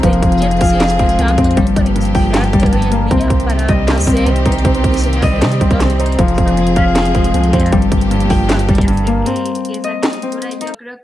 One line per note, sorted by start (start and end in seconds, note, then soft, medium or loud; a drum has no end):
0.00 0.22 F1 loud
0.00 0.40 F2 medium
0.00 3.08 F3 medium
0.00 0.98 F3 loud
0.00 1.38 C4 medium
0.00 1.55 C4 medium
0.00 2.54 D#4 medium
0.00 1.56 G#4 medium
0.00 0.86 D#5 loud
0.00 kick loud
0.00 closed hi-hat medium
0.13 closed hi-hat medium
0.22 0.59 F1 loud
0.22 kick loud
0.22 closed hi-hat medium
0.32 closed hi-hat medium
0.42 0.79 F2 medium
0.42 closed hi-hat medium
0.51 closed hi-hat medium
0.61 0.98 F1 loud
0.61 1.57 F3 loud
0.61 2.28 F5 loud
0.61 kick medium
0.61 closed hi-hat medium
0.80 1.17 F2 medium
0.80 snare loud
0.80 clap medium
0.80 closed hi-hat medium
0.90 closed hi-hat medium
0.99 1.18 F1 loud
0.99 1.62 F3 medium
0.99 1.57 G#3 medium
0.99 kick loud
0.99 closed hi-hat medium
1.09 closed hi-hat medium
1.19 1.37 C2 loud
1.19 1.57 F2 medium
1.19 closed hi-hat medium
1.28 closed hi-hat medium
1.38 1.56 F2 loud
1.38 3.10 C4 medium
1.38 1.57 C4 medium
1.38 kick medium
1.38 closed hi-hat medium
1.44 closed hi-hat medium
1.51 closed hi-hat soft
1.57 1.76 G1 loud
1.57 1.94 G2 medium
1.57 2.52 G3 loud
1.57 3.09 A#3 medium
1.57 3.09 G4 medium
1.57 kick loud
1.57 closed hi-hat medium
1.67 closed hi-hat medium
1.76 2.13 G1 loud
1.76 kick loud
1.76 closed hi-hat medium
1.86 closed hi-hat medium
1.95 2.33 G2 medium
1.95 closed hi-hat medium
2.05 closed hi-hat medium
2.14 2.52 G1 loud
2.14 3.10 F3 loud
2.14 3.70 G5 loud
2.14 kick loud
2.14 open hi-hat medium
2.34 2.71 G2 medium
2.34 snare loud
2.34 clap loud
2.34 closed hi-hat medium
2.44 closed hi-hat medium
2.53 3.09 G1 loud
2.53 3.11 G3 medium
2.53 3.16 G3 medium
2.53 kick medium
2.53 closed hi-hat medium
2.60 kick loud
2.60 closed hi-hat medium
2.66 closed hi-hat medium
2.72 3.11 G2 medium
2.72 closed hi-hat medium
2.82 closed hi-hat medium
2.91 3.11 A#3 medium
2.91 6.13 A#3 medium
2.91 closed hi-hat medium
3.10 3.29 C2 loud
3.10 3.48 C3 loud
3.10 6.16 D#3 medium
3.10 4.07 C4 medium
3.10 7.68 C4 medium
3.10 6.16 G4 medium
3.10 kick loud
3.10 closed hi-hat medium
3.21 closed hi-hat medium
3.30 3.67 C2 loud
3.30 kick loud
3.30 closed hi-hat medium
3.40 closed hi-hat medium
3.49 3.86 C3 medium
3.49 closed hi-hat medium
3.59 closed hi-hat medium
3.68 3.99 C2 loud
3.68 4.65 G3 medium
3.68 5.22 D#5 loud
3.68 kick loud
3.68 closed hi-hat medium
3.87 4.24 C3 medium
3.87 snare loud
3.87 clap loud
3.87 closed hi-hat medium
3.97 4.07 D#2 loud
3.97 closed hi-hat medium
4.07 4.26 C2 loud
4.07 5.03 C4 medium
4.07 4.64 C4 medium
4.07 kick medium
4.07 closed hi-hat medium
4.17 closed hi-hat medium
4.26 4.45 C2 loud
4.26 4.64 C3 medium
4.26 closed hi-hat medium
4.36 closed hi-hat medium
4.46 4.64 C2 loud
4.46 5.99 D#4 medium
4.46 5.42 C5 medium
4.46 kick medium
4.46 closed hi-hat medium
4.52 closed hi-hat medium
4.58 closed hi-hat soft
4.65 4.83 C2 loud
4.65 5.02 C3 medium
4.65 5.61 C4 medium
4.65 kick loud
4.65 closed hi-hat medium
4.75 closed hi-hat medium
4.84 5.21 C2 loud
4.84 kick loud
4.84 closed hi-hat medium
4.94 closed hi-hat medium
5.03 5.40 C3 medium
5.03 closed hi-hat medium
5.13 closed hi-hat medium
5.22 5.43 C2 loud
5.22 6.18 G3 loud
5.22 7.01 D#5 loud
5.22 kick medium
5.22 open hi-hat medium
5.41 5.78 C3 medium
5.41 5.60 C3 loud
5.41 snare loud
5.41 clap loud
5.41 closed hi-hat medium
5.52 closed hi-hat medium
5.61 6.16 C2 loud
5.61 6.19 C4 medium
5.61 7.53 C4 medium
5.61 kick medium
5.61 closed hi-hat medium
5.71 kick loud
5.71 closed hi-hat medium
5.80 6.19 C3 medium
5.80 snare loud
5.80 clap medium
5.80 closed hi-hat medium
5.90 closed hi-hat medium
5.99 8.70 D#4 medium
5.99 6.19 C5 medium
5.99 closed hi-hat medium
6.06 closed hi-hat medium
6.12 closed hi-hat soft
6.18 6.37 F1 loud
6.18 6.56 F2 medium
6.18 7.14 F3 loud
6.18 7.71 F3 medium
6.18 7.71 G#4 medium
6.18 kick loud
6.18 closed hi-hat medium
6.28 closed hi-hat medium
6.38 6.75 F1 loud
6.38 kick loud
6.38 closed hi-hat medium
6.48 closed hi-hat medium
6.57 6.95 F2 medium
6.57 closed hi-hat medium
6.67 closed hi-hat medium
6.76 7.13 F1 loud
6.76 7.73 F3 loud
6.76 8.43 F5 loud
6.76 kick medium
6.76 closed hi-hat medium
6.95 7.32 F2 medium
6.95 snare loud
6.95 clap loud
6.95 closed hi-hat medium
7.05 closed hi-hat medium
7.14 7.33 F1 loud
7.14 7.77 F3 medium
7.14 7.72 G#3 medium
7.14 kick medium
7.14 closed hi-hat medium
7.24 closed hi-hat medium
7.34 7.52 C2 loud
7.34 7.72 F2 medium
7.34 closed hi-hat medium
7.44 closed hi-hat medium
7.53 7.72 F2 loud
7.53 9.26 C4 medium
7.53 7.73 C4 medium
7.53 kick medium
7.53 closed hi-hat medium
7.60 closed hi-hat medium
7.66 closed hi-hat soft
7.72 7.91 G1 loud
7.72 8.09 G2 medium
7.72 9.25 F3 medium
7.72 8.68 G3 loud
7.72 9.25 A#3 medium
7.72 9.25 G4 medium
7.72 kick loud
7.72 closed hi-hat medium
7.82 closed hi-hat medium
7.92 8.29 G1 loud
7.92 kick loud
7.92 closed hi-hat medium
8.01 closed hi-hat medium
8.11 8.48 G2 medium
8.11 closed hi-hat medium
8.20 closed hi-hat medium
8.29 8.67 G1 loud
8.29 9.26 F3 medium
8.29 9.86 G5 loud
8.29 kick medium
8.29 open hi-hat medium
8.49 8.86 G2 medium
8.49 snare loud
8.49 clap loud
8.49 closed hi-hat medium
8.59 closed hi-hat medium
8.68 9.24 G1 loud
8.68 9.26 G3 medium
8.68 9.31 G3 medium
8.68 kick medium
8.68 closed hi-hat medium
8.75 kick loud
8.75 closed hi-hat medium
8.81 closed hi-hat medium
8.88 9.26 G2 loud
8.88 closed hi-hat medium
8.97 closed hi-hat medium
9.07 9.26 A#3 medium
9.07 10.75 A#3 medium
9.07 closed hi-hat medium
9.26 10.22 C4 medium
9.26 closed hi-hat medium
9.36 closed hi-hat medium
9.46 closed hi-hat medium
9.55 closed hi-hat medium
9.65 closed hi-hat medium
9.74 closed hi-hat medium
9.84 10.75 D#5 medium
9.84 closed hi-hat medium
10.03 snare loud
10.03 clap medium
10.03 closed hi-hat medium
10.13 closed hi-hat medium
10.22 10.75 C4 medium
10.22 closed hi-hat medium
10.32 closed hi-hat medium
10.42 closed hi-hat medium
10.51 closed hi-hat medium
10.61 10.75 D#4 medium
10.61 closed hi-hat medium
10.67 closed hi-hat medium